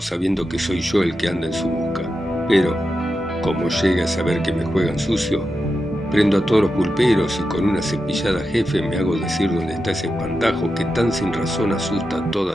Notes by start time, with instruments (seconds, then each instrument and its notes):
0.42 cello section E2, synth arpeggio sound E3, analog synth pad G3 B3 B4 E5
0.70 synth arpeggio sound B3
0.97 cello section E2
1.25 synth arpeggio sound E3
1.52 cello section E2, synth arpeggio sound B3, grand piano E4 E5
2.07 cello section E2, synth arpeggio sound E3
2.35 synth arpeggio sound E4
2.62 cello section E2, synth arpeggio sound E3
2.90 synth arpeggio sound B3
3.17 cello section E2
3.45 synth arpeggio sound E3
3.72 cello section E2, synth arpeggio sound B3, grand piano D5
4.27 cello section E2, synth arpeggio sound E3
4.55 synth arpeggio sound E4
4.82 cello section D2, synth arpeggio sound D3, analog synth pad F#3 D4 A4 D5
5.10 synth arpeggio sound A3, grand piano B4
5.38 cello section D2
5.64 synth arpeggio sound D3
5.92 cello section D2, synth arpeggio sound A3
6.47 cello section D2, synth arpeggio sound D3
6.75 synth arpeggio sound D4
7.02 cello section D2, synth arpeggio sound D3, grand piano A4 A5
7.30 synth arpeggio sound A3
7.58 cello section D2
7.85 synth arpeggio sound D3
8.13 cello section D2, synth arpeggio sound A3
8.68 cello section D2, synth arpeggio sound D3
8.95 synth arpeggio sound D4
9.22 cello section E2, analog synth pad E3 B3 G4 E5, synth arpeggio sound E3, grand piano F#5
9.51 synth arpeggio sound G3
9.78 synth arpeggio sound B3
10.05 synth arpeggio sound E3, grand piano G4 G5
10.33 synth arpeggio sound E4
10.61 synth arpeggio sound E4
10.88 synth arpeggio sound E3
11.43 synth arpeggio sound E3
11.71 synth arpeggio sound G3
11.98 synth arpeggio sound B3
12.26 synth arpeggio sound E3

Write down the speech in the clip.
sabiendo que soy yo el que anda en su busca. Pero, como llega a saber que me juegan sucio, Prendo a todos los pulperos y con una cepillada jefe me hago decir dónde está ese espantajo que tan sin razón asusta a toda